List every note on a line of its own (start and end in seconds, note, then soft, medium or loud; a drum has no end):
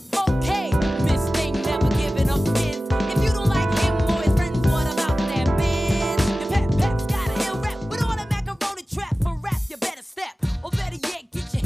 0.27 0.51 C2 loud
0.27 0.53 G3 medium
0.27 0.54 C4 medium
0.27 0.54 E4 medium
0.27 0.54 B4 medium
0.27 kick loud
0.27 closed hi-hat medium
0.45 closed hi-hat medium
0.55 closed hi-hat medium
0.72 0.76 E1 medium
0.72 1.08 G3 medium
0.72 1.10 C4 medium
0.72 0.77 D4 medium
0.72 1.10 B4 medium
0.72 kick medium
0.72 closed hi-hat medium
0.80 1.08 E4 medium
0.80 snare loud
0.80 closed hi-hat medium
1.00 1.08 E1 medium
1.00 closed hi-hat soft
1.09 1.56 F1 medium
1.09 1.56 G3 medium
1.09 1.56 E4 medium
1.09 1.56 F4 medium
1.09 1.57 A4 medium
1.09 kick medium
1.09 closed hi-hat medium
1.27 closed hi-hat medium
1.36 closed hi-hat medium
1.54 snare medium
1.54 closed hi-hat soft
1.64 2.15 G3 medium
1.64 2.16 E4 medium
1.64 2.16 F4 medium
1.64 1.73 G#4 medium
1.64 closed hi-hat medium
1.72 2.19 A4 medium
1.81 1.90 G1 loud
1.81 kick medium
1.81 closed hi-hat medium
1.91 snare loud
1.91 closed hi-hat medium
2.08 closed hi-hat soft
2.18 2.33 F1 medium
2.18 kick medium
2.18 closed hi-hat medium
2.36 2.44 G1 loud
2.36 closed hi-hat soft
2.45 2.69 A1 loud
2.45 2.72 A3 medium
2.45 2.72 C4 medium
2.45 2.72 G4 medium
2.45 2.72 B4 medium
2.45 closed hi-hat medium
2.63 closed hi-hat medium
2.73 closed hi-hat medium
2.90 2.94 C2 medium
2.90 3.48 A3 medium
2.90 3.48 C4 medium
2.90 3.48 G4 medium
2.90 3.48 B4 loud
2.90 kick medium
2.90 closed hi-hat medium
3.00 snare loud
3.00 closed hi-hat medium
3.17 3.26 C2 medium
3.17 closed hi-hat soft
3.27 kick medium
3.27 closed hi-hat medium
3.45 3.53 A1 medium
3.45 closed hi-hat soft
3.55 3.78 G1 loud
3.55 3.78 A3 medium
3.55 3.79 E4 medium
3.55 3.79 F4 medium
3.55 3.79 B4 loud
3.55 closed hi-hat medium
3.72 snare medium
3.72 closed hi-hat soft
3.82 4.05 G1 medium
3.82 4.34 A3 medium
3.82 4.34 E4 medium
3.82 4.34 F4 medium
3.82 4.34 A4 medium
3.82 kick medium
3.82 closed hi-hat medium
3.99 kick medium
3.99 closed hi-hat soft
4.09 snare loud
4.09 closed hi-hat medium
4.27 4.35 G2 loud
4.27 kick medium
4.27 closed hi-hat soft
4.37 kick medium
4.37 closed hi-hat medium
4.54 4.62 B1 loud
4.54 closed hi-hat medium
4.64 4.87 C2 loud
4.64 4.90 G3 medium
4.64 4.90 C4 medium
4.64 4.90 E4 medium
4.64 4.90 B4 medium
4.64 kick loud
4.64 closed hi-hat medium
4.81 closed hi-hat medium
4.91 closed hi-hat medium
5.08 5.12 E1 soft
5.08 5.45 G3 medium
5.08 5.46 C4 medium
5.08 5.46 E4 medium
5.08 5.46 G4 medium
5.08 kick medium
5.08 closed hi-hat medium
5.18 snare loud
5.18 closed hi-hat medium
5.36 5.44 E1 loud
5.36 closed hi-hat soft
5.46 5.92 F1 loud
5.46 5.93 G3 medium
5.46 5.93 E4 medium
5.46 5.93 F4 medium
5.46 5.93 A4 medium
5.46 kick medium
5.46 closed hi-hat medium
5.63 closed hi-hat medium
5.73 closed hi-hat medium
5.90 snare medium
5.90 closed hi-hat soft
6.00 6.52 G3 medium
6.00 6.52 E4 medium
6.00 6.52 F4 medium
6.00 6.52 A4 medium
6.00 closed hi-hat medium
6.17 6.26 G1 loud
6.17 kick medium
6.17 closed hi-hat soft
6.27 snare loud
6.27 closed hi-hat medium
6.45 closed hi-hat soft
6.55 6.69 F1 medium
6.55 kick medium
6.55 closed hi-hat medium
6.72 6.83 G1 medium
6.72 closed hi-hat soft
6.82 7.05 A1 loud
6.82 7.08 A3 medium
6.82 7.08 C4 medium
6.82 7.08 G4 medium
6.82 7.09 B4 medium
6.82 closed hi-hat medium
6.99 closed hi-hat medium
7.09 closed hi-hat medium
7.26 7.31 C2 soft
7.26 7.85 A3 medium
7.26 7.85 C4 medium
7.26 7.85 G4 medium
7.26 7.32 A4 medium
7.26 kick medium
7.26 closed hi-hat medium
7.35 7.88 B4 loud
7.35 snare loud
7.35 closed hi-hat medium
7.54 7.62 C2 medium
7.54 closed hi-hat soft
7.63 kick medium
7.63 open hi-hat medium
7.82 7.90 A1 medium
7.82 closed hi-hat medium
7.91 8.06 G1 loud
7.91 8.15 A3 medium
7.91 8.15 E4 medium
7.91 8.15 F4 medium
7.91 8.16 B4 loud
7.91 closed hi-hat medium
7.91 high tom soft
8.09 8.17 G1 medium
8.09 closed hi-hat medium
8.18 8.33 A1 medium
8.18 8.70 A3 medium
8.18 8.70 E4 medium
8.18 8.71 F4 medium
8.18 8.71 B4 medium
8.18 closed hi-hat medium
8.18 mid tom medium
8.36 8.44 B1 loud
8.36 closed hi-hat medium
8.36 mid tom medium
8.46 8.60 D2 medium
8.46 closed hi-hat medium
8.46 mid tom medium
8.63 closed hi-hat soft
8.73 8.88 G1 medium
8.73 floor tom loud
8.73 open hi-hat medium
8.90 8.99 F1 medium
8.90 closed hi-hat medium
8.90 floor tom medium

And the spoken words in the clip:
Okay, Miss Thing never giving up skins. If you don't like him or his friends, what about that Benz?